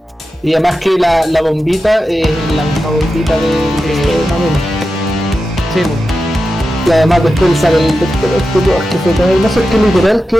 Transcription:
0.20 closed hi-hat
0.71 closed hi-hat
1.22 closed hi-hat
1.73 closed hi-hat
2.24 fingered electric bass A1, distorted electric guitar A2 E3 A3, kick, crash
2.49 fingered electric bass C2, distorted electric guitar C3 G3 C4, kick, crash
2.75 fingered electric bass A1, distorted electric guitar A2 E3, snare, crash
3.01 fingered electric bass A1, distorted electric guitar A2 E3, kick, snare, crash
3.27 fingered electric bass D2, distorted electric guitar D3 A3 D4, kick, crash
3.52 crash
3.77 snare, crash
4.03 fingered electric bass C2, distorted electric guitar C3 G3 C4, kick, crash
4.29 kick, crash
4.54 fingered electric bass G2, distorted electric guitar G3 D4 G4, kick, crash
4.81 snare, crash
5.07 crash
5.32 fingered electric bass A1, distorted electric guitar A2 E3, kick, crash
5.58 fingered electric bass A1, distorted electric guitar A2 E3 A3, kick, crash
5.83 fingered electric bass A1, distorted electric guitar A2 E3, snare, crash
6.09 fingered electric bass E2, distorted electric guitar E3 B3 E4, kick, crash
6.34 fingered electric bass A1, distorted electric guitar A2 E3 A3, kick, crash
6.60 fingered electric bass C2, distorted electric guitar C3 G3 C4, kick, crash
6.86 fingered electric bass A1, distorted electric guitar A2 E3, snare, crash
7.11 fingered electric bass A1, distorted electric guitar A2 E3, kick, snare, crash
7.36 fingered electric bass D2, distorted electric guitar D3 A3 D4, kick, crash
7.62 crash
7.88 snare, crash
8.14 fingered electric bass C2, distorted electric guitar C3 G3 C4, kick, crash
8.39 kick, crash
8.65 fingered electric bass G2, distorted electric guitar G3 D4 G4, kick, crash
8.90 snare, crash
9.16 fingered electric bass C2, distorted electric guitar C3 G3 C4, kick, crash
9.42 crash
9.68 crash
9.94 fingered electric bass G1, distorted electric guitar G2 D3 G3, snare

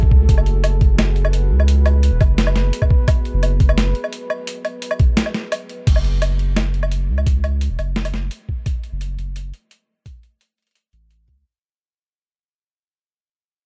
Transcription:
Already playing: sub bass A1, ambient pad F#4 G#4 A4
0.03 kick
0.11 sub bass C#2, kick
0.29 sub bass F#1, ambient pad B4, kick, closed hi-hat
0.38 low woodblock
0.46 closed hi-hat
0.64 closed hi-hat, low woodblock
0.81 kick, closed hi-hat
0.98 snare, closed hi-hat, low woodblock
1.16 closed hi-hat
1.25 low woodblock
1.33 closed hi-hat
1.51 sub bass C#2
1.60 low woodblock
1.68 closed hi-hat
1.86 closed hi-hat, low woodblock
2.03 closed hi-hat
2.12 sub bass E1
2.21 sub bass F#1, kick, closed hi-hat, low woodblock
2.38 snare, closed hi-hat
2.47 low woodblock
2.55 sub bass F#1, snare, closed hi-hat
2.73 closed hi-hat
2.82 kick, low woodblock
2.91 kick
3.08 kick, closed hi-hat, low woodblock
3.25 closed hi-hat
3.34 sub bass F#1
3.43 closed hi-hat, low woodblock
3.60 sub bass F#1, kick, closed hi-hat
3.69 low woodblock
3.78 snare, closed hi-hat
3.95 closed hi-hat
4.04 low woodblock
4.13 closed hi-hat
4.30 low woodblock
4.47 closed hi-hat
4.65 closed hi-hat, low woodblock
4.82 closed hi-hat
4.91 low woodblock
4.99 kick, closed hi-hat
5.17 snare, closed hi-hat
5.26 low woodblock
5.34 snare, closed hi-hat
5.52 closed hi-hat, low woodblock
5.69 closed hi-hat
5.87 sub bass F#1, kick, closed hi-hat, crash
5.96 low woodblock
6.04 closed hi-hat
6.22 closed hi-hat, low woodblock
6.39 closed hi-hat
6.56 snare, closed hi-hat, low woodblock
6.74 closed hi-hat
6.83 low woodblock
6.92 closed hi-hat
7.09 sub bass C#2
7.18 low woodblock
7.26 kick, closed hi-hat
7.44 closed hi-hat, low woodblock
7.61 closed hi-hat
7.70 sub bass E1
7.79 sub bass F#1, closed hi-hat, low woodblock
7.96 snare
8.05 closed hi-hat, low woodblock
8.13 sub bass F#1, snare, closed hi-hat
8.31 closed hi-hat
8.49 kick
8.66 kick, closed hi-hat
8.84 closed hi-hat
8.92 sub bass F#1
9.01 closed hi-hat
9.18 sub bass F#1, closed hi-hat
9.36 closed hi-hat
9.54 closed hi-hat
9.71 closed hi-hat
10.06 kick, closed hi-hat
10.23 closed hi-hat
10.41 closed hi-hat
10.58 closed hi-hat
10.62 closed hi-hat
10.67 closed hi-hat
10.71 closed hi-hat
10.75 closed hi-hat
10.93 sub bass A1, closed hi-hat
11.11 closed hi-hat
11.28 sub bass C#2, kick, closed hi-hat

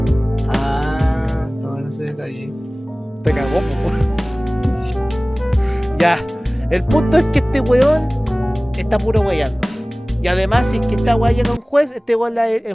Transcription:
Already playing: fingered electric bass A1, synth keys A2 A3 C4 G4 A4
0.07 kick, closed hi-hat
0.38 closed hi-hat
0.54 snare, closed hi-hat
0.83 closed hi-hat
0.99 fingered electric bass B1, kick, snare, closed hi-hat
1.28 closed hi-hat
3.25 fingered electric bass A1, synth keys A2 A3 C4, flugelhorn G4, kick, closed hi-hat, crash
3.30 synth keys G3 B4
3.56 closed hi-hat
3.71 flugelhorn G4, closed hi-hat
4.01 kick, closed hi-hat
4.19 flugelhorn F#4, snare, closed hi-hat
4.47 closed hi-hat
4.63 fingered electric bass B1, kick, closed hi-hat
4.92 flugelhorn G4, closed hi-hat
5.10 flugelhorn A4, closed hi-hat
5.36 flugelhorn B4, closed hi-hat
5.53 flugelhorn G4, kick, closed hi-hat
5.83 closed hi-hat
6.00 flugelhorn A4, snare, closed hi-hat
6.29 closed hi-hat
6.45 fingered electric bass A#1, closed hi-hat
6.74 closed hi-hat
6.88 fingered electric bass A1, synth keys A2 A3 C4, flugelhorn A4, closed hi-hat
6.92 synth keys G4 D5
7.19 closed hi-hat
7.34 kick, closed hi-hat
7.66 closed hi-hat
7.82 snare, closed hi-hat
8.10 closed hi-hat
8.26 fingered electric bass B1, flugelhorn F#4, closed hi-hat
8.55 closed hi-hat
8.74 closed hi-hat
8.99 closed hi-hat
9.16 flugelhorn G4, kick, closed hi-hat
9.46 closed hi-hat
9.63 snare, closed hi-hat
9.91 closed hi-hat
10.08 fingered electric bass A#1, closed hi-hat
10.37 closed hi-hat
10.53 fingered electric bass A1, synth keys A2 A3 C4, kick, closed hi-hat
10.58 synth keys G4 B4
10.82 closed hi-hat
10.98 closed hi-hat
11.28 kick, closed hi-hat
11.45 snare, closed hi-hat

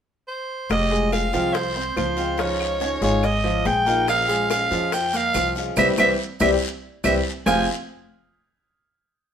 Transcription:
0.28 soprano saxophone C5
0.69 upright bass F1, steel-string acoustic guitar C3 F3 G#3 C4 F4, soprano saxophone D#5, high bongo, long guiro, claves
0.91 grand piano G#3 G#4, high bongo
1.11 steel-string acoustic guitar F3 G#3 C4 F4, soprano saxophone F5, high bongo, short guiro, claves
1.33 upright bass C2, grand piano F3 F4, steel-string acoustic guitar F3 G#3 C4 F4, high bongo, short guiro
1.54 soprano saxophone C5, muted steel-string acoustic guitar stroke, high bongo, long guiro
1.76 grand piano C4 C5, high bongo
1.96 upright bass C#2, grand piano F3 F4, soprano saxophone C5, high bongo, low bongo, short guiro, claves
2.17 steel-string acoustic guitar F3 G#3 C4 F4, short guiro
2.38 steel-string acoustic guitar C#3 F3 G#3 D#4 F4, grand piano F3 F4, soprano saxophone C#5, high bongo, long guiro
2.60 high bongo, claves
2.80 steel-string acoustic guitar F3 G#3 D#4 F4, grand piano C#4 C#5, high bongo, short guiro
3.01 upright bass G#1, steel-string acoustic guitar F3 G#3 D#4 F4, grand piano G#3 G#4, soprano saxophone C#5, high bongo, short guiro
3.23 soprano saxophone D#5, muted steel-string acoustic guitar stroke, high bongo, long guiro, claves
3.44 grand piano F3 F4, high bongo
3.65 upright bass A#1, grand piano G#3 G#4, soprano saxophone G5, high bongo, low bongo, short guiro
3.86 steel-string acoustic guitar F3 G#3 D#4 F4, grand piano A#3 A#4, short guiro
4.07 steel-string acoustic guitar F3 G#3 C#4 F4, soprano saxophone F5, high bongo, long guiro, claves, maracas
4.28 grand piano G#3 G#4, high bongo, maracas
4.50 steel-string acoustic guitar F3 G#3 C#4 F4, soprano saxophone F5, high bongo, short guiro, claves, maracas
4.71 upright bass F2, grand piano F3 F4, steel-string acoustic guitar G#3 C#4 F4, high bongo, short guiro, maracas
4.92 soprano saxophone G5, muted steel-string acoustic guitar stroke, high bongo, long guiro, maracas
5.13 grand piano A#3 A#4, soprano saxophone F5, high bongo, maracas
5.34 upright bass C2, grand piano F3 F4, high bongo, low bongo, short guiro, claves, maracas
5.55 steel-string acoustic guitar G#3 C#4 F4, short guiro, maracas
5.76 upright bass C2, steel-string acoustic guitar E3 G3 C4, grand piano G3 C4 E4, soprano saxophone E5, low bongo, long guiro, claves, maracas
5.97 upright bass C2, steel-string acoustic guitar E3 G3 C4, grand piano G3 C4 E4, soprano saxophone E5, low bongo, long guiro, claves, maracas
6.40 upright bass C2, steel-string acoustic guitar E3 G3 C4, grand piano G3 C4 E4, soprano saxophone E5, low bongo, long guiro, claves, maracas
7.04 upright bass C2, steel-string acoustic guitar E3 G3 C4, grand piano G3 C4 E4, soprano saxophone E5, low bongo, long guiro, claves, maracas
7.46 upright bass F1, steel-string acoustic guitar F2 C3 F3 G#3 C4 F4, grand piano F3 C4 F4 G#4 C5 F5, soprano saxophone G#5, low bongo, long guiro, claves, maracas

